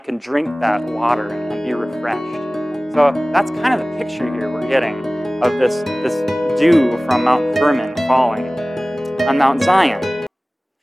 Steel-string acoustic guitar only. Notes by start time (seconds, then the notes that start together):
0.45 E2
0.67 D#4
0.87 F#4
1.09 G#3
1.30 D#4
1.50 G#4
1.71 E2
1.93 D#4
2.12 F#4
2.33 G#3
2.54 D#4
2.74 G#4
2.94 E2
3.15 D#4
3.36 F#4
3.56 G#3
3.78 D#4
3.99 G#4
4.20 E2
4.41 D#4
4.62 F#4
4.83 G#3
5.04 D#4
5.25 G#4
5.45 E2
5.66 G#3
5.87 D#4
6.07 G#3
6.28 G#4
6.49 G#3
6.70 E2
6.91 G#3
7.13 D#4
7.32 G#3
7.53 G#4
7.75 G#3
7.95 E2
8.16 G#3
8.37 B3
8.57 G#3
8.77 G#4
8.97 G#3
9.18 E2
9.39 G#3
9.60 B3
9.80 G#3
10.02 G#4
10.22 G#3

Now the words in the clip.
can drink that water and, and be refreshed. So that's kind of the picture here we're getting of this this dew from Mount Hermon falling on Mount Zion.